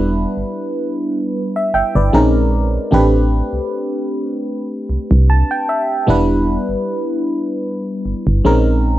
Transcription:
0, 0, Header, 1, 3, 480
1, 0, Start_track
1, 0, Key_signature, 0, "minor"
1, 0, Tempo, 789474
1, 1776, Time_signature, 4, 2, 24, 8
1, 5463, End_track
2, 0, Start_track
2, 0, Title_t, "FM electric piano"
2, 0, Program_c, 0, 5
2, 0, Control_c, 0, 64, 127
2, 0, Note_on_c, 0, 55, 73
2, 0, Note_on_c, 0, 59, 66
2, 0, Note_on_c, 0, 62, 67
2, 0, Note_on_c, 0, 64, 70
2, 0, Note_on_c, 0, 71, 81
2, 803, Note_off_c, 0, 71, 0
2, 949, Note_on_c, 0, 76, 60
2, 1052, Note_off_c, 0, 76, 0
2, 1058, Note_on_c, 0, 79, 69
2, 1062, Note_on_c, 0, 76, 63
2, 1180, Note_off_c, 0, 79, 0
2, 1182, Note_off_c, 0, 76, 0
2, 1188, Note_on_c, 0, 74, 60
2, 1192, Note_on_c, 0, 71, 49
2, 1268, Note_off_c, 0, 55, 0
2, 1270, Note_off_c, 0, 59, 0
2, 1273, Note_off_c, 0, 62, 0
2, 1275, Note_off_c, 0, 64, 0
2, 1294, Note_on_c, 0, 56, 75
2, 1296, Note_on_c, 0, 60, 65
2, 1299, Note_on_c, 0, 61, 66
2, 1302, Note_on_c, 0, 63, 66
2, 1304, Control_c, 0, 64, 0
2, 1304, Note_on_c, 0, 70, 82
2, 1412, Control_c, 0, 64, 127
2, 1415, Note_off_c, 0, 74, 0
2, 1417, Note_off_c, 0, 71, 0
2, 1767, Note_off_c, 0, 60, 0
2, 1769, Note_on_c, 0, 57, 74
2, 1774, Note_on_c, 0, 60, 68
2, 1775, Note_off_c, 0, 56, 0
2, 1777, Note_off_c, 0, 61, 0
2, 1779, Note_off_c, 0, 63, 0
2, 1779, Note_on_c, 0, 62, 68
2, 1780, Note_off_c, 0, 70, 0
2, 1783, Note_on_c, 0, 67, 69
2, 1784, Control_c, 0, 64, 0
2, 1788, Note_on_c, 0, 71, 82
2, 1893, Control_c, 0, 64, 127
2, 3220, Note_on_c, 0, 81, 68
2, 3339, Note_off_c, 0, 81, 0
2, 3349, Note_on_c, 0, 79, 69
2, 3450, Note_off_c, 0, 79, 0
2, 3460, Note_on_c, 0, 76, 70
2, 3668, Note_off_c, 0, 57, 0
2, 3670, Note_off_c, 0, 60, 0
2, 3673, Note_off_c, 0, 62, 0
2, 3675, Note_off_c, 0, 67, 0
2, 3678, Note_off_c, 0, 71, 0
2, 3681, Note_off_c, 0, 76, 0
2, 3689, Note_on_c, 0, 55, 75
2, 3693, Note_on_c, 0, 59, 70
2, 3699, Note_on_c, 0, 62, 70
2, 3704, Control_c, 0, 64, 0
2, 3704, Note_on_c, 0, 64, 69
2, 3709, Note_on_c, 0, 71, 83
2, 3809, Control_c, 0, 64, 127
2, 5108, Note_off_c, 0, 55, 0
2, 5110, Note_off_c, 0, 59, 0
2, 5113, Note_off_c, 0, 62, 0
2, 5115, Note_off_c, 0, 64, 0
2, 5118, Note_off_c, 0, 71, 0
2, 5135, Note_on_c, 0, 56, 72
2, 5137, Note_on_c, 0, 60, 69
2, 5140, Note_on_c, 0, 61, 68
2, 5142, Note_on_c, 0, 63, 69
2, 5144, Control_c, 0, 64, 0
2, 5144, Note_on_c, 0, 70, 83
2, 5233, Control_c, 0, 64, 127
2, 5463, Note_off_c, 0, 56, 0
2, 5463, Note_off_c, 0, 60, 0
2, 5463, Note_off_c, 0, 61, 0
2, 5463, Note_off_c, 0, 63, 0
2, 5463, Note_off_c, 0, 70, 0
2, 5463, End_track
3, 0, Start_track
3, 0, Title_t, "FM bass"
3, 0, Program_c, 1, 39
3, 0, Note_on_c, 1, 28, 100
3, 160, Note_off_c, 1, 28, 0
3, 227, Note_on_c, 1, 31, 46
3, 270, Note_off_c, 1, 31, 0
3, 1058, Note_on_c, 1, 31, 49
3, 1109, Note_off_c, 1, 31, 0
3, 1187, Note_on_c, 1, 31, 87
3, 1277, Note_off_c, 1, 31, 0
3, 1297, Note_on_c, 1, 34, 85
3, 1690, Note_off_c, 1, 34, 0
3, 1778, Note_on_c, 1, 33, 109
3, 2080, Note_off_c, 1, 33, 0
3, 2146, Note_on_c, 1, 36, 46
3, 2190, Note_off_c, 1, 36, 0
3, 2976, Note_on_c, 1, 36, 50
3, 3028, Note_off_c, 1, 36, 0
3, 3106, Note_on_c, 1, 36, 95
3, 3303, Note_off_c, 1, 36, 0
3, 3697, Note_on_c, 1, 28, 98
3, 3999, Note_off_c, 1, 28, 0
3, 4067, Note_on_c, 1, 31, 44
3, 4110, Note_off_c, 1, 31, 0
3, 4897, Note_on_c, 1, 31, 48
3, 4949, Note_off_c, 1, 31, 0
3, 5027, Note_on_c, 1, 31, 83
3, 5117, Note_off_c, 1, 31, 0
3, 5137, Note_on_c, 1, 34, 85
3, 5463, Note_off_c, 1, 34, 0
3, 5463, End_track
0, 0, End_of_file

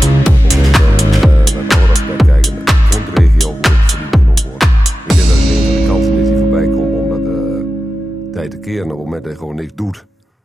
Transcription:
0, 0, Header, 1, 5, 480
1, 0, Start_track
1, 0, Key_signature, 4, "minor"
1, 0, Tempo, 483871
1, 1220, Time_signature, 4, 2, 24, 8
1, 10223, End_track
2, 0, Start_track
2, 0, Title_t, "Analog synth pad"
2, 0, Program_c, 0, 89
2, 0, Note_on_c, 0, 56, 80
2, 0, Note_on_c, 0, 61, 74
2, 0, Note_on_c, 0, 64, 74
2, 0, Note_on_c, 0, 73, 88
2, 1181, Note_off_c, 0, 73, 0
2, 1219, Note_on_c, 0, 75, 89
2, 5020, Note_off_c, 0, 56, 0
2, 5020, Note_off_c, 0, 61, 0
2, 5020, Note_off_c, 0, 64, 0
2, 5021, Note_off_c, 0, 75, 0
2, 5060, Note_on_c, 0, 61, 69
2, 5060, Note_on_c, 0, 64, 71
2, 5061, Note_on_c, 0, 56, 77
2, 5061, Note_on_c, 0, 73, 86
2, 8876, Note_off_c, 0, 61, 0
2, 8876, Note_off_c, 0, 64, 0
2, 8877, Note_off_c, 0, 56, 0
2, 8877, Note_off_c, 0, 73, 0
2, 10223, End_track
3, 0, Start_track
3, 0, Title_t, "Analog synth bass"
3, 0, Program_c, 1, 38
3, 21, Note_on_c, 1, 37, 91
3, 215, Note_off_c, 1, 37, 0
3, 261, Note_on_c, 1, 37, 105
3, 360, Note_off_c, 1, 37, 0
3, 502, Note_on_c, 1, 37, 84
3, 826, Note_off_c, 1, 37, 0
3, 865, Note_on_c, 1, 32, 83
3, 1184, Note_off_c, 1, 32, 0
3, 10223, End_track
4, 0, Start_track
4, 0, Title_t, "Impact"
4, 0, Program_c, 2, 103
4, 5060, Note_on_c, 2, 60, 66
4, 8915, Note_off_c, 2, 60, 0
4, 10223, End_track
5, 0, Start_track
5, 0, Title_t, "Drums"
5, 18, Note_on_c, 9, 51, 65
5, 21, Note_on_c, 9, 42, 89
5, 117, Note_off_c, 9, 51, 0
5, 120, Note_off_c, 9, 42, 0
5, 258, Note_on_c, 9, 51, 96
5, 261, Note_on_c, 9, 36, 120
5, 357, Note_off_c, 9, 51, 0
5, 360, Note_off_c, 9, 36, 0
5, 501, Note_on_c, 9, 42, 107
5, 502, Note_on_c, 9, 38, 59
5, 503, Note_on_c, 9, 51, 71
5, 600, Note_off_c, 9, 42, 0
5, 602, Note_off_c, 9, 38, 0
5, 602, Note_off_c, 9, 51, 0
5, 624, Note_on_c, 9, 38, 45
5, 723, Note_off_c, 9, 38, 0
5, 737, Note_on_c, 9, 38, 106
5, 739, Note_on_c, 9, 51, 74
5, 741, Note_on_c, 9, 36, 111
5, 741, Note_on_c, 9, 39, 122
5, 836, Note_off_c, 9, 38, 0
5, 839, Note_off_c, 9, 51, 0
5, 840, Note_off_c, 9, 36, 0
5, 840, Note_off_c, 9, 39, 0
5, 981, Note_on_c, 9, 42, 93
5, 982, Note_on_c, 9, 51, 69
5, 1080, Note_off_c, 9, 42, 0
5, 1081, Note_off_c, 9, 51, 0
5, 1107, Note_on_c, 9, 38, 52
5, 1207, Note_off_c, 9, 38, 0
5, 1221, Note_on_c, 9, 36, 122
5, 1320, Note_off_c, 9, 36, 0
5, 1460, Note_on_c, 9, 42, 109
5, 1559, Note_off_c, 9, 42, 0
5, 1700, Note_on_c, 9, 36, 121
5, 1700, Note_on_c, 9, 39, 120
5, 1799, Note_off_c, 9, 39, 0
5, 1800, Note_off_c, 9, 36, 0
5, 1940, Note_on_c, 9, 42, 89
5, 2039, Note_off_c, 9, 42, 0
5, 2180, Note_on_c, 9, 36, 118
5, 2280, Note_off_c, 9, 36, 0
5, 2420, Note_on_c, 9, 42, 102
5, 2519, Note_off_c, 9, 42, 0
5, 2660, Note_on_c, 9, 36, 119
5, 2660, Note_on_c, 9, 39, 112
5, 2759, Note_off_c, 9, 39, 0
5, 2760, Note_off_c, 9, 36, 0
5, 2899, Note_on_c, 9, 42, 90
5, 2999, Note_off_c, 9, 42, 0
5, 3141, Note_on_c, 9, 36, 119
5, 3240, Note_off_c, 9, 36, 0
5, 3379, Note_on_c, 9, 42, 103
5, 3479, Note_off_c, 9, 42, 0
5, 3619, Note_on_c, 9, 39, 116
5, 3620, Note_on_c, 9, 36, 120
5, 3718, Note_off_c, 9, 39, 0
5, 3719, Note_off_c, 9, 36, 0
5, 3859, Note_on_c, 9, 42, 84
5, 3959, Note_off_c, 9, 42, 0
5, 4100, Note_on_c, 9, 36, 112
5, 4199, Note_off_c, 9, 36, 0
5, 4339, Note_on_c, 9, 42, 100
5, 4438, Note_off_c, 9, 42, 0
5, 4579, Note_on_c, 9, 39, 114
5, 4580, Note_on_c, 9, 36, 109
5, 4678, Note_off_c, 9, 39, 0
5, 4679, Note_off_c, 9, 36, 0
5, 4820, Note_on_c, 9, 42, 87
5, 4919, Note_off_c, 9, 42, 0
5, 5060, Note_on_c, 9, 36, 94
5, 5060, Note_on_c, 9, 49, 80
5, 5159, Note_off_c, 9, 36, 0
5, 5159, Note_off_c, 9, 49, 0
5, 10223, End_track
0, 0, End_of_file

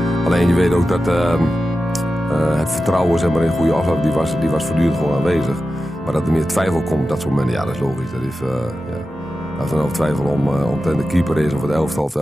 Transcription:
0, 0, Header, 1, 2, 480
1, 0, Start_track
1, 0, Key_signature, -1, "major"
1, 0, Tempo, 788436
1, 1074, Tempo, 823045
1, 1558, Time_signature, 4, 2, 24, 8
1, 3954, Tempo, 782269
1, 7192, End_track
2, 0, Start_track
2, 0, Title_t, "Pipe organ"
2, 0, Program_c, 0, 19
2, 0, Note_on_c, 0, 34, 79
2, 0, Note_on_c, 0, 46, 76
2, 0, Note_on_c, 0, 53, 59
2, 0, Note_on_c, 0, 58, 62
2, 0, Note_on_c, 0, 61, 62
2, 0, Note_on_c, 0, 67, 104
2, 0, Note_on_c, 0, 73, 109
2, 0, Note_on_c, 0, 79, 127
2, 343, Note_off_c, 0, 79, 0
2, 344, Note_off_c, 0, 67, 0
2, 345, Note_off_c, 0, 73, 0
2, 368, Note_on_c, 0, 81, 116
2, 414, Note_off_c, 0, 81, 0
2, 431, Note_on_c, 0, 79, 115
2, 474, Note_off_c, 0, 79, 0
2, 485, Note_on_c, 0, 77, 111
2, 527, Note_on_c, 0, 79, 104
2, 529, Note_off_c, 0, 77, 0
2, 577, Note_off_c, 0, 79, 0
2, 581, Note_on_c, 0, 73, 86
2, 584, Note_on_c, 0, 65, 89
2, 584, Note_on_c, 0, 77, 122
2, 1054, Note_off_c, 0, 61, 0
2, 1056, Note_off_c, 0, 73, 0
2, 1057, Note_off_c, 0, 65, 0
2, 1057, Note_off_c, 0, 77, 0
2, 1066, Note_on_c, 0, 61, 74
2, 1069, Note_on_c, 0, 73, 101
2, 1073, Note_on_c, 0, 70, 75
2, 1531, Note_off_c, 0, 34, 0
2, 1531, Note_off_c, 0, 46, 0
2, 1532, Note_off_c, 0, 53, 0
2, 1532, Note_off_c, 0, 58, 0
2, 1539, Note_off_c, 0, 61, 0
2, 1541, Note_off_c, 0, 73, 0
2, 1543, Note_off_c, 0, 70, 0
2, 1554, Note_on_c, 0, 48, 61
2, 1554, Note_on_c, 0, 55, 52
2, 1555, Note_on_c, 0, 76, 97
2, 1557, Note_on_c, 0, 52, 49
2, 1557, Note_on_c, 0, 60, 49
2, 1558, Note_on_c, 0, 36, 58
2, 1558, Note_on_c, 0, 72, 76
2, 1559, Note_on_c, 0, 64, 78
2, 3223, Note_off_c, 0, 76, 0
2, 3225, Note_off_c, 0, 64, 0
2, 3225, Note_off_c, 0, 72, 0
2, 3463, Note_off_c, 0, 48, 0
2, 3463, Note_off_c, 0, 55, 0
2, 3464, Note_off_c, 0, 52, 0
2, 3464, Note_off_c, 0, 60, 0
2, 3465, Note_off_c, 0, 36, 0
2, 3487, Note_on_c, 0, 53, 47
2, 3487, Note_on_c, 0, 69, 99
2, 3490, Note_on_c, 0, 57, 51
2, 3491, Note_on_c, 0, 41, 59
2, 3492, Note_on_c, 0, 29, 55
2, 3492, Note_on_c, 0, 60, 48
2, 4292, Note_off_c, 0, 69, 0
2, 4312, Note_on_c, 0, 72, 82
2, 4416, Note_off_c, 0, 72, 0
2, 4423, Note_on_c, 0, 74, 108
2, 4629, Note_off_c, 0, 74, 0
2, 4665, Note_on_c, 0, 72, 77
2, 5131, Note_off_c, 0, 72, 0
2, 5147, Note_on_c, 0, 70, 88
2, 5252, Note_off_c, 0, 70, 0
2, 5261, Note_on_c, 0, 69, 84
2, 5369, Note_off_c, 0, 53, 0
2, 5369, Note_off_c, 0, 69, 0
2, 5370, Note_off_c, 0, 57, 0
2, 5371, Note_off_c, 0, 29, 0
2, 5371, Note_off_c, 0, 41, 0
2, 5371, Note_off_c, 0, 60, 0
2, 5383, Note_on_c, 0, 60, 52
2, 5383, Note_on_c, 0, 70, 104
2, 5384, Note_on_c, 0, 52, 49
2, 5384, Note_on_c, 0, 55, 51
2, 5385, Note_on_c, 0, 41, 58
2, 5386, Note_on_c, 0, 29, 59
2, 6087, Note_off_c, 0, 70, 0
2, 6105, Note_on_c, 0, 70, 99
2, 6313, Note_off_c, 0, 70, 0
2, 6344, Note_on_c, 0, 72, 107
2, 6816, Note_off_c, 0, 72, 0
2, 6831, Note_on_c, 0, 70, 99
2, 6935, Note_off_c, 0, 70, 0
2, 6953, Note_on_c, 0, 69, 88
2, 7056, Note_off_c, 0, 69, 0
2, 7079, Note_on_c, 0, 70, 98
2, 7192, Note_off_c, 0, 29, 0
2, 7192, Note_off_c, 0, 41, 0
2, 7192, Note_off_c, 0, 52, 0
2, 7192, Note_off_c, 0, 55, 0
2, 7192, Note_off_c, 0, 60, 0
2, 7192, Note_off_c, 0, 70, 0
2, 7192, End_track
0, 0, End_of_file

